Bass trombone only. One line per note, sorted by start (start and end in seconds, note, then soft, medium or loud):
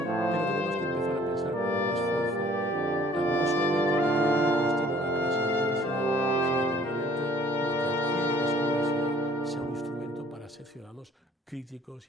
0.05 0.41 A2 medium
0.41 0.80 G2 medium
0.79 1.16 F2 medium
1.17 1.54 F2 medium
1.55 1.94 G2 medium
1.93 2.32 F2 medium
2.32 2.71 G2 medium
2.72 3.01 F2 medium
3.13 3.55 F2 medium
3.55 3.98 G2 medium
3.99 4.42 A2 medium
4.43 4.89 A#2 medium
4.87 5.34 F2 medium
5.34 5.82 A2 medium
5.83 6.33 G2 medium
6.34 6.85 F2 medium
6.86 10.36 A#2 medium